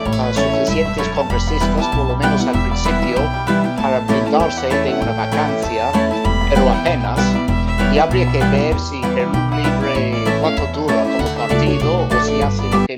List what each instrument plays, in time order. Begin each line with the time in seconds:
Already playing: five-string banjo E4
0.05 upright bass A1, steel-string acoustic guitar A2, five-string banjo G3, fiddle C#5
0.12 five-string banjo A3
0.23 five-string banjo C#4, fiddle B4
0.35 steel-string acoustic guitar E3 A3 C#4 E4, mandolin A3 E4 C#5 A5, five-string banjo E4, fiddle C#5
0.53 five-string banjo A3
0.67 upright bass E1, steel-string acoustic guitar G2, five-string banjo E4, fiddle E5
0.85 five-string banjo A3
0.97 steel-string acoustic guitar F#2, mandolin A3 E4 C#5 A5, five-string banjo C#4, fiddle C#5
1.16 five-string banjo A3, fiddle A5
1.30 upright bass E1, steel-string acoustic guitar E2, five-string banjo G3, fiddle B5
1.47 five-string banjo B3
1.60 steel-string acoustic guitar E3 G3 B3 E4, mandolin B3 E4 B4 G5, five-string banjo E4
1.77 five-string banjo G3, steel-string acoustic guitar B3 E4, fiddle A5
1.92 upright bass B1, steel-string acoustic guitar B2, five-string banjo E4
2.10 five-string banjo G3
2.22 steel-string acoustic guitar E3 G3 B3 E4, mandolin B3 E4 B4 G5, five-string banjo B3, fiddle G5
2.39 five-string banjo G3, steel-string acoustic guitar B3 E4, fiddle F#5
2.53 upright bass E1, steel-string acoustic guitar E2, five-string banjo G3, fiddle E5
2.70 five-string banjo B3, fiddle D5
2.84 steel-string acoustic guitar E3 G3 B3 E4, mandolin B3 E4 B4 G5, five-string banjo E4, fiddle E5
3.02 five-string banjo G3, steel-string acoustic guitar B3 E4
3.16 upright bass B1, steel-string acoustic guitar B2, five-string banjo E4, fiddle G5
3.34 five-string banjo G3
3.46 steel-string acoustic guitar E3 G3 B3 E4, five-string banjo B3, mandolin B3 E4 B4 G5, fiddle E5
3.64 five-string banjo G3, steel-string acoustic guitar B3 E4, fiddle G5
3.77 upright bass A1, steel-string acoustic guitar A2, five-string banjo E4, fiddle A5
3.95 five-string banjo A3
4.08 steel-string acoustic guitar E3 A3 C#4 E4, mandolin A3 E4 C#5 A5, five-string banjo G4
4.26 five-string banjo C#4, steel-string acoustic guitar C#4 E4, fiddle A5
4.40 upright bass E2, steel-string acoustic guitar E2, five-string banjo E4, fiddle G5
4.57 five-string banjo G4, fiddle F#5
4.70 steel-string acoustic guitar E3 A3 C#4 E4, mandolin A3 E4 C#5 A5, five-string banjo E4, fiddle E5
4.87 five-string banjo A3, fiddle F#5
5.01 upright bass A1, steel-string acoustic guitar A2, five-string banjo A3, fiddle G5
5.19 five-string banjo C#4
5.32 steel-string acoustic guitar E3 A3 C#4 E4, mandolin A3 E4 C#5 A5, five-string banjo E4
5.49 five-string banjo G4
5.62 steel-string acoustic guitar E2, upright bass E2, five-string banjo A3, fiddle A5
5.81 five-string banjo C#4
5.93 steel-string acoustic guitar E3 A3 C#4 E4, mandolin A3 E4 C#5 A5, five-string banjo A3
6.11 steel-string acoustic guitar C#4 E4, five-string banjo E4, fiddle A5
6.24 upright bass E1, steel-string acoustic guitar E2, five-string banjo G3, fiddle B5
6.41 five-string banjo B3
6.55 steel-string acoustic guitar E3 G3 B3 E4, five-string banjo G3, mandolin B3 E4 B4 G5
6.72 steel-string acoustic guitar B3 E4, five-string banjo E4, fiddle G5
6.86 upright bass B1, steel-string acoustic guitar B2, five-string banjo B3
7.05 five-string banjo G3
7.16 steel-string acoustic guitar E3 G3 B3 E4, mandolin B3 E4 B4 G5, five-string banjo B3, fiddle E5
7.33 five-string banjo G3, steel-string acoustic guitar B3 E4, fiddle D5
7.48 upright bass E1, steel-string acoustic guitar E2, five-string banjo G3, fiddle E5
7.66 fiddle E5
7.78 steel-string acoustic guitar E3 G3 B3 E4, five-string banjo G3, mandolin B3 E4 B4 G5, fiddle C#5
7.96 steel-string acoustic guitar B3 E4, five-string banjo E4, fiddle B4
8.09 upright bass B1, steel-string acoustic guitar B2, five-string banjo B3, fiddle E5
8.27 five-string banjo G3
8.40 steel-string acoustic guitar E3 G3 B3 E4, mandolin B3 E4 B4 G5, five-string banjo B3
8.57 five-string banjo G3, steel-string acoustic guitar B3 E4
8.71 upright bass E2, steel-string acoustic guitar E2, five-string banjo G3
9.02 steel-string acoustic guitar E3 G3 B3 E4, five-string banjo E3, mandolin B3 E4 B4 G5
9.20 five-string banjo G3
9.33 upright bass B1, steel-string acoustic guitar B2, five-string banjo G4, fiddle G5
9.50 five-string banjo E4, fiddle F#5
9.63 steel-string acoustic guitar E3 G3 B3 E4, five-string banjo G3, mandolin B3 E4 B4 G5, fiddle E5
9.81 steel-string acoustic guitar B3 E4, five-string banjo G4, fiddle D5
9.95 upright bass A1, steel-string acoustic guitar A2, five-string banjo E4, fiddle C#5
10.11 five-string banjo C#4, fiddle D5
10.25 steel-string acoustic guitar E3 A3 C#4 E4, mandolin A3 E4 C#5 A5, five-string banjo A3, fiddle E5
10.43 five-string banjo C#4, steel-string acoustic guitar C#4 E4, fiddle F5
10.57 steel-string acoustic guitar E2, upright bass E2, five-string banjo E4, fiddle E5
10.74 five-string banjo A3, fiddle A4
10.88 steel-string acoustic guitar E3 A3 C#4 E4, mandolin A3 E4 C#5 A5, five-string banjo E4, fiddle C#5
11.04 steel-string acoustic guitar C#4 E4, five-string banjo G4, fiddle E5
11.19 upright bass D2, steel-string acoustic guitar D3, five-string banjo G3, fiddle F#5
11.26 five-string banjo A3
11.36 five-string banjo D4, fiddle E5
11.49 upright bass C#2, steel-string acoustic guitar D3 A3 D4 F#4, mandolin A3 F#4 D5 A5, five-string banjo A3, fiddle D5
11.66 five-string banjo D4, steel-string acoustic guitar D4 F#4, fiddle C#5
11.80 upright bass B1, steel-string acoustic guitar A2, five-string banjo D4, fiddle D5
11.98 five-string banjo D4, fiddle F#4
12.10 upright bass A1, steel-string acoustic guitar D3 A3 D4 F#4, mandolin A3 F#4 D5 A5, five-string banjo D4, fiddle A4
12.28 five-string banjo D4, fiddle D5
12.41 upright bass G1, steel-string acoustic guitar G2, five-string banjo D4, fiddle B4
12.58 five-string banjo B3, fiddle D5
12.71 steel-string acoustic guitar D3 G3 B3 G4, five-string banjo G3, mandolin B3 G4 D5 G5, fiddle E5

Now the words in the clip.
ah, suficientes congresistas, por lo menos al principio, para blindarse de una vacancia, pero apenas. Y habría que ver si Perú Libre, cuánto dura como partido o si hace lo que